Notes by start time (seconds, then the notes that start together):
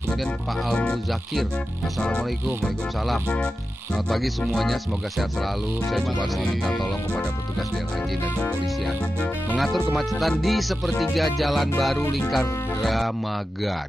0.07 C2 C#4 F4 A#4, high conga, low conga, short guiro
0.23 A#1 C#4 F4 A#4, short guiro
0.39 A#1, long guiro
0.54 C#4 F4 A#4
0.71 C#4 F4 A#4, high conga, short guiro
0.87 short guiro
1.03 F2, long guiro
1.34 C#2 C#4 F4 A#4, high conga, short guiro
1.50 C#4 F4 C#5, short guiro
1.67 F1, long guiro
1.82 C4 F4 A4, low conga
1.98 C4 F4 A4, high conga, short guiro
2.14 short guiro
2.30 C2, long guiro
2.46 high conga
2.62 A1 C4 F4 A4, high conga, low conga, short guiro
2.78 C4 F4 A4, short guiro
2.94 C#2, long guiro
3.10 C#4 F4 G#4
3.26 C#4 F4 A#4, high conga, short guiro
3.43 short guiro
3.58 G#1, long guiro
3.90 F2 C#4 F4 G#4, high conga, short guiro
4.06 C#4 F4 G#4, short guiro
4.22 A#1, long guiro
4.37 C#4 F4 A#4
4.54 C#4 F4 G#4, high conga, short guiro
4.69 short guiro
4.85 F2, long guiro
5.17 C#2 C#4 F4 A#4, high conga, low conga, short guiro
5.33 C#4 F4 A#4, short guiro
5.49 A#1, long guiro
5.81 A#3 C#4 F4 A#4, high conga, short guiro
5.97 F2 C#4, short guiro
6.12 C#2 F4, long guiro
6.29 C#4 D#4 F4 A#4
6.44 F2 C#4 D#4 F4 C5, high conga, short guiro
6.60 C#4 F4 A#4, short guiro
6.76 F1, long guiro
6.93 D#4
7.08 C4 F4 A4, high conga, short guiro
7.24 C2, short guiro
7.40 A1, long guiro
7.52 C4 D#4
7.56 F4 C5, high conga
7.60 C4
7.71 A1 A3 C4 F4 A4, high conga, short guiro
7.80 C4
7.88 C4 C#4 F4 A4, short guiro
8.04 A#1, long guiro
8.21 F4
8.36 C#4 D#4 F4 A#4, high conga, short guiro
8.52 F2 C#4, short guiro
8.68 C#2, long guiro
8.84 C#4 F4 A#4
9.00 F2 C#4 F4 A4, high conga, short guiro
9.16 C#4 D#4 F4 A#4, short guiro
9.32 F1 D#4, long guiro
9.49 F4
9.63 C4 F4 A4, high conga, short guiro
9.80 C2, short guiro
9.96 A1, long guiro
10.11 C4 F4 C5, high conga
10.27 C2 C4 F4 A4, high conga, short guiro
10.43 C4 F4 A4, short guiro
10.59 A#1, long guiro
10.91 A#3 C#4 F4 A#4, high conga, short guiro
11.08 F2 C#4, short guiro
11.24 C#2 F4, long guiro
11.39 C#4 D#4 F4 A#4
11.55 F2 C#4 D#4 F4 A#4, high conga, short guiro
11.72 C#4 F4 A#4, short guiro
11.87 F1, long guiro
12.04 D#4
12.19 C4 F4 A4, high conga, short guiro
12.35 C2, short guiro
12.51 A1, long guiro
12.67 C4 F4 A4
12.83 C2 C4 F4 A4, high conga, short guiro